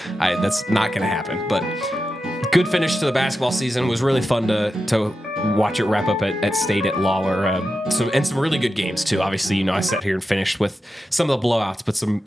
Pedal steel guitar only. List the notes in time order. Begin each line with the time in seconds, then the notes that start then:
0.26 D#5
0.57 B4
1.01 A4
1.20 G#4
1.51 A4
1.62 B4
1.81 C#5
1.92 D5
2.11 B4
2.43 C#5
2.55 D#5
5.24 D5
5.57 B4
6.00 A4
6.19 G#4
6.51 A4
6.62 B4
6.80 C#5
6.93 D5
7.12 B4
7.44 C#5
7.56 D#5
8.00 C#5
9.89 C5
9.95 D5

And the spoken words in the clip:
I that's not going to happen. But good finish to the basketball season. It was really fun to to watch it wrap up at, at state at Lawlor. Uh, some and some really good games too. Obviously, you know I sat here and finished with some of the blowouts, but some